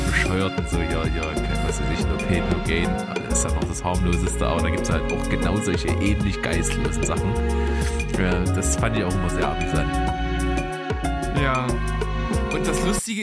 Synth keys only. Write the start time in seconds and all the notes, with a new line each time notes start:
Already playing: D#3 C#4 F#4 F5
0.25 D#3 C#4 F#4 F#5
0.71 D#3 C#4 F#4 G#5
1.99 G#3 F#4 A#4
2.03 C5 F5
2.82 G#3 F#4 A#4 C5 F#5
3.29 A#3 G#4 C5 C#5
4.57 A#3 G#4 C5
4.62 C#5
5.41 A#3 G#4 C5 C#5
5.87 A#3 G#4 C5 C#5
7.15 F#3 F4 G#4
7.20 A#4
8.31 F#3 F4 G#4 A#4
8.43 D#3 C#4
8.47 F#4 D#5
9.72 D#3 C#4 F#4
9.78 F#5
10.56 D#3 C#4 F#4 F#5
11.02 D#3 C#4 F#4 G#5
12.31 G#3 F#4 A#4
12.35 C5 F5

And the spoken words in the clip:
bescheuerten, so, ja, ja, was weiß ich, no pain, no gain, ist ja noch das harmloseste, aber da gibt's halt auch genau solche ähnlich geistlosen Sachen. Ja, das fand ich auch immer sehr amüsant. Ja. Und das Lustige